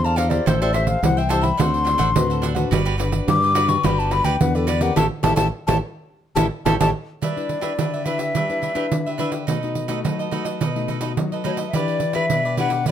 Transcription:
Already playing: E2 D4 A4 C5
0.04 D5 F5 A5 A#5, pandeiro
0.16 D4 A4 C5 D5 F5 A#5, pandeiro
0.29 E4 G4 C5 D5 F5 A#5, pandeiro
0.46 A1 A3 A4 C5 E5 G5, pandeiro
0.62 E4 G4 A4 C5 D5 E5 G5, pandeiro
0.73 E4 G4 A4 C5 E5 G5, pandeiro
0.87 F5, pandeiro
1.03 C2 E3 E4 G4 C5 F#5, pandeiro
1.17 C5 E5 G5, pandeiro
1.29 E4 G4 A4 C5 E5 G5 A5, pandeiro
1.41 C5 E5 G5 B5, pandeiro
1.57 D2 D3 C4 D4 F#4 A4 C5 F#5 C6, pandeiro
1.74 pandeiro
1.85 D4 A4 C5 F#5, pandeiro
1.98 A1 D4 A4 C5 F#5, pandeiro
2.16 D2 A2 C4 F#4 B4, pandeiro
2.30 A4 C5 F#5, pandeiro
2.42 D4 A4 C5 F#5, pandeiro
2.55 D4 F#4 A4 B4 C5 F#5, pandeiro
2.71 G1 G3 F#4 G4 B4 D5, pandeiro
2.85 F#4 G4 B4 D5, pandeiro
2.97 D4 F#4 G4 B4 D5, pandeiro
3.12 pandeiro
3.28 G2 D3 D6, pandeiro
3.42 G4 B4 D5, pandeiro
3.55 D4 F#4 G4 B4 D5, pandeiro
3.68 G4 B4 D5 C#6, pandeiro
3.83 G1 G3 D4 F#4 G4 B4 D5 B5, pandeiro
3.99 A5, pandeiro
4.11 F#4 G4 B4 D5 B5, pandeiro
4.24 D2 F#4 G4 B4 D5 G5, pandeiro
4.41 E2 D3 D4 F#4 B4 F#5, pandeiro
4.55 G4 A4 B4 D5, pandeiro
4.67 F#4 G4 B4 D5, pandeiro
4.80 C#4 G4 A#4 B4 D5 F#5, pandeiro
4.96 A1 E4 G4 A4 C#5 A5, pandeiro
5.23 A1 E4 G4 A4 C#5 A5, pandeiro
5.36 A1 E4 G4 A4 C#5 A5, pandeiro
5.67 A1 E4 G4 A4 C#5 A5, pandeiro
6.35 A1 E4 G4 A4 C#5 A5, pandeiro
6.65 A1 E4 G4 A4 C#5 A5, pandeiro
6.80 A1 E4 G4 A4 C#5 A5, pandeiro
7.22 G3 D4 G4 B4 D5 E5, pandeiro
7.37 D4 E4 B4, pandeiro
7.49 pandeiro
7.61 D4 E4 G4 B4 E5, pandeiro
7.78 D3 D4 G4 B4 E5, pandeiro
7.94 G4 B4 E5, pandeiro
8.05 D4 E4 G4 B4 E5, pandeiro
8.18 G4 B4 E5, pandeiro
8.35 G3 D4 G4 B4 E5, pandeiro
8.49 D4 E4 B4, pandeiro
8.62 D4 G4 B4 E5, pandeiro
8.75 D4 E4 G4 B4 E5, pandeiro
8.91 D3, pandeiro
9.06 G4 B4 E5, pandeiro
9.18 D4 E4 G4 B4 E5, pandeiro
9.31 G4 B4 E5, pandeiro
9.47 B2 A3 D#4 F#4 A4 B4 D#5, pandeiro
9.63 A3 D#4 F#4, pandeiro
9.75 pandeiro
9.88 A3 D#4 F#4 A4 B4 D#5, pandeiro
10.04 F#3 D#4 A4 B4 D#5, pandeiro
10.19 A4 B4 D#5, pandeiro
10.31 A3 D#4 F#4 A4 B4 D#5, pandeiro
10.45 A4 B4 D#5, pandeiro
10.61 B2 D#4 A4 B4 D#5, pandeiro
10.76 A3 D#4 F#4, pandeiro
10.88 D#4 A4 B4 D#5, pandeiro
11.01 A3 D#4 F#4 A4 B4 D#5, pandeiro
11.17 F#3, pandeiro
11.32 A4 B4 D#5, pandeiro
11.44 A3 D#4 F#4 A4 B4 C#5 D#5, pandeiro
11.57 A4 B4 D#5, pandeiro
11.68 E5
11.73 E3 D4 E4 G4 B4 D5, pandeiro
11.88 pandeiro
12.00 pandeiro
12.13 D4 E4 G4 B4 D5 E5, pandeiro
12.30 B2 E4 G4 B4 D5, pandeiro
12.45 G4 B4 D5, pandeiro
12.57 D4 E4 G4 B4 D5 F#5, pandeiro
12.70 G4 B4 D5, pandeiro
12.86 E4 G4, pandeiro

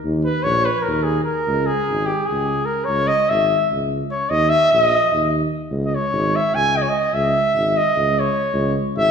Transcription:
0.04 D#2
0.25 B4
0.43 A#1 C#5
0.65 B4
0.82 A#4
0.87 D#2
1.03 G#4
1.24 A#4
1.47 C#2
1.66 G#4
1.88 G#1
2.06 G4
2.26 C#2 G#4
2.66 A#4
2.85 C#2 C#5
3.08 D#5
3.29 G#1 E5
3.71 C#2
4.11 C#5
4.30 D#2 D#5
4.49 E5
4.71 A#1 E5
4.82 D#5
5.13 D#2
5.71 C#2
5.86 D#5
5.95 C#5
6.12 G#1
6.36 E5
6.54 C#2 G#5
6.77 D#5
6.82 C#5
6.89 D#5
7.14 C#2 E5
7.55 G#1
7.77 D#5
7.97 C#2
8.20 C#5
8.54 C#2
8.95 G#1 E5

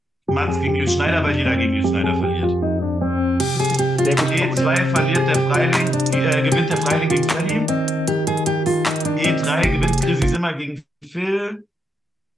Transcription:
0.28 F2 G4
0.48 F2 G#4
0.67 F2 G4
0.86 F2 F4
1.06 F2 D#4
1.26 D4
1.45 C4
1.84 F2 G4
2.04 F2 G#4
2.23 F2 G4
2.43 F2 F4
2.62 F2 D#4
2.82 D4
3.01 C4
3.40 C3 G4, closed hi-hat, crash
3.59 C3 G#4, closed hi-hat
3.65 closed hi-hat
3.70 closed hi-hat
3.74 closed hi-hat
3.79 C3 G4, closed hi-hat
3.98 C3 F4, closed hi-hat
4.05 closed hi-hat
4.11 closed hi-hat
4.18 D#4, clap, closed hi-hat
4.28 closed hi-hat
4.37 D4, closed hi-hat
4.57 C4 C5, closed hi-hat
4.76 closed hi-hat
4.96 C3 G4, closed hi-hat
5.15 C3 G#4, closed hi-hat
5.34 C3 G4, closed hi-hat
5.54 C3 F4, closed hi-hat
5.74 C3 D#4, clap, closed hi-hat
5.80 closed hi-hat
5.87 closed hi-hat
5.93 D4, closed hi-hat
6.00 closed hi-hat
6.06 closed hi-hat
6.12 C4 C5, closed hi-hat
6.32 closed hi-hat
6.52 D#3 G4, closed hi-hat
6.71 D#3 G#4, closed hi-hat
6.76 closed hi-hat
6.82 closed hi-hat
6.86 closed hi-hat
6.90 D#3 G4, closed hi-hat
7.10 D#3 F4, closed hi-hat
7.17 closed hi-hat
7.23 closed hi-hat
7.29 D#3 D#4, clap, closed hi-hat
7.40 closed hi-hat
7.49 D4, closed hi-hat
7.68 C4 D#5, closed hi-hat
7.88 closed hi-hat
8.07 D#3 G4, closed hi-hat
8.27 D#3 G#4, closed hi-hat
8.37 closed hi-hat
8.46 D#3 G4, closed hi-hat
8.66 D#3 F4, open hi-hat
8.85 D#3 D#4, clap, closed hi-hat
8.91 closed hi-hat
8.96 closed hi-hat
9.00 closed hi-hat
9.05 D4, closed hi-hat
9.24 C4 D#5, closed hi-hat
9.44 open hi-hat
9.63 F1 C3 G4, kick, closed hi-hat
9.83 C3 G#4, closed hi-hat
9.88 closed hi-hat
9.93 closed hi-hat
9.98 closed hi-hat
10.02 C3 G4, closed hi-hat
10.22 F1 C3 F4, kick, closed hi-hat
10.28 closed hi-hat

